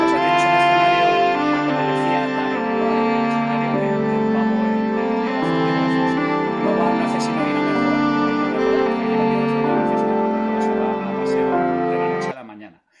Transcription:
Already playing: F2 D3 G3 C4 E4 G4 A4 D5 A5 A6
0.18 F4
1.38 D4
1.53 D4
1.69 C4
2.58 A#3
3.73 G3 A3
4.97 A#3
5.26 C4
5.42 E3
6.17 D4
6.47 A#3
6.64 G3
7.37 D4
7.75 A#3
8.57 F2 C4
8.86 A#3
9.64 D4
9.69 F4
9.74 A3 G4
10.97 G3
11.52 F4
11.57 F3

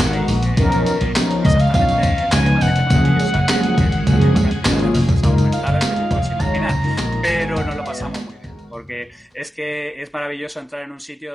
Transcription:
Already playing: B2 G#3 F#4 F#5
0.00 G#1 G#3 B3 D#4 F#4 A#4
0.13 closed hi-hat
0.28 A#1, open hi-hat, tambourine
0.42 closed hi-hat, tambourine
0.57 B1 D#3 F3 B3 C#4 D#4 F4 A#4, kick, closed hi-hat, tambourine
0.72 closed hi-hat, tambourine
0.86 closed hi-hat, tambourine
1.01 B1, closed hi-hat
1.15 F3 B3 C#4 D#4 A#4, snare, clap, closed hi-hat, tambourine
1.31 closed hi-hat
1.45 C#2 D#5, kick, closed hi-hat, tambourine
1.60 F5, closed hi-hat, tambourine
1.74 B1 F3 B3 C#4 D#4 C#5 F5, kick, closed hi-hat, tambourine
1.88 closed hi-hat, tambourine
2.03 kick, closed hi-hat, tambourine
2.18 closed hi-hat
2.32 C#2 F3 B3 C#4 D#4 B4 G#5, snare, clap, closed hi-hat, tambourine
2.46 closed hi-hat
2.61 F1 F#5, open hi-hat, tambourine
2.75 closed hi-hat, tambourine
2.90 F#1 C#3 F3 F#3 G#3 A#3 C#4 G#4, kick, closed hi-hat, tambourine
3.05 closed hi-hat
3.20 closed hi-hat, tambourine
3.34 F#1, closed hi-hat
3.48 F3 F#3 A#3 C#4 G#4, snare, clap, closed hi-hat, tambourine
3.63 closed hi-hat
3.78 G#1, kick, closed hi-hat, tambourine
3.92 closed hi-hat
4.06 F#1 F3 F#3 A#3 C#4 G#4, kick, closed hi-hat, tambourine
4.21 closed hi-hat
4.36 kick, closed hi-hat, tambourine
4.51 closed hi-hat
4.65 G#1 F#3 A#3 C#4 F4 G#4, snare, clap, closed hi-hat, tambourine
4.79 closed hi-hat
4.94 F1, open hi-hat, tambourine
5.09 kick, closed hi-hat, tambourine
5.23 F#1 D#3 G#3 C#4 D#4 F4 A#4, kick, closed hi-hat, tambourine
5.38 closed hi-hat, tambourine
5.52 F5, closed hi-hat, tambourine
5.67 F#1, closed hi-hat
5.81 G#3 D#4 F4 G#4, snare, clap, closed hi-hat, tambourine
5.96 closed hi-hat
6.11 F1, kick, closed hi-hat, tambourine
6.26 closed hi-hat
6.40 G#1 G#3 D#4 F4 C#5 A#5, kick, closed hi-hat, tambourine
6.55 closed hi-hat
6.69 F#1, kick, closed hi-hat, tambourine
6.83 G#3 D#4 F4 A#4, closed hi-hat
6.98 A#1, snare, clap, closed hi-hat, tambourine
7.12 closed hi-hat
7.27 G#1 B2 G#3 B3 F#4 A#4 G#5, open hi-hat, tambourine
7.42 closed hi-hat
7.56 F#5, kick, closed hi-hat, tambourine
7.71 closed hi-hat, tambourine
7.85 G#3 B3 F#4 B4, closed hi-hat, tambourine
8.00 G#1, closed hi-hat
8.15 snare, clap, closed hi-hat, tambourine
8.30 closed hi-hat
8.43 G#1 G#3 B3 F#4 A#4, kick, closed hi-hat, tambourine
8.59 closed hi-hat, tambourine
8.73 F#1, kick, closed hi-hat, tambourine
8.87 G#3 B3 F#4 C#5, closed hi-hat
9.02 A#1, kick, closed hi-hat, tambourine
9.17 closed hi-hat
9.31 G#1, snare, clap, closed hi-hat, tambourine
9.45 G#3 B3 F#4 A#4, closed hi-hat
9.60 G1, open hi-hat, tambourine
9.74 closed hi-hat, tambourine

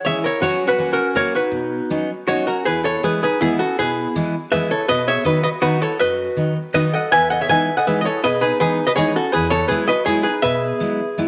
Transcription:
0.05 E3 G#3 C#4 E4 G#4 C#5 E5
0.24 E4 A#4 C#5
0.42 F#3 B3 C#4 F#4 C#5
0.67 F#4 B4
0.78 F#3 A#3 C#4 F#4
0.93 C#4 F#4 A#4
1.15 F#3 A#3 C#4 F#4 A#4 C#5
1.35 D#4 F#4 B4
1.52 B2
1.90 F#3 B3 C#4 D#4
2.27 F#3 B3 C#4 D#4 F#4 C#5
2.47 C#4 F#4 A#4
2.65 E2 E4 G#4 B4
2.84 E4 A4 C#5
3.03 E3 G#3 B3 E4 G#4 B4
3.23 D#4 G#4 B4
3.41 E3 G#3 B3 E4 G#4
3.59 C#4 F#4 A4
3.79 B2 E4 G#4 B4
4.16 E3 G#3 B3 E4
4.51 E3 G#3 B3 E4 G#4 B4 E5
4.71 E4 A4 C#5
4.88 B2 F#4 B4 D#5
5.06 G#4 C#5 E5
5.25 D#3 F#3 B3 D#4 F#4 B4 D#5
5.43 F#4 B4 D#5
5.61 D#3 F#3 B3 D#4 F#4 B4
5.80 E4 A4 C#5
5.99 F#2 F#4 B4 D#5
6.37 D#3 F#3 B3 D#4
6.74 D#3 F#3 B3 D#4 F#4 B4 D#5
6.93 A4 D#5 F#5
7.11 E2 B4 E5 G#5
7.30 A4 D#5 F#5
7.41 G#4 C#5 E5
7.49 E3 G#3 B3 D#4 B4 E5 G#5
7.77 A4 D#5 F#5
7.87 E3 G#3 B3 D#4 G#4 B4 E5
8.01 F#4 D#5
8.05 E4 A4 C#5
8.24 B2 G#4 B4 D#5
8.41 D#4 G#4 B4
8.60 E3 G#3 B3 D#4 G#4 B4
8.87 F#4 B4 D#5
8.96 E3 G#3 B3 D#4 E4 G#4 C#5
9.16 C#4 F#4 A4
9.32 E2 E4 G#4 B4
9.50 E4 A4 C#5
9.68 F#3 G#3 B3 E4 G#4 B4
9.88 F#4 B4 D#5
10.05 F#3 G#3 B3 E4 G#4 C#5
10.23 D#4 G#4 B4
10.42 B2 G#4 B4 E5
10.80 F#3 G#3 B3 E4
11.18 F#3 G#3 B3 E4

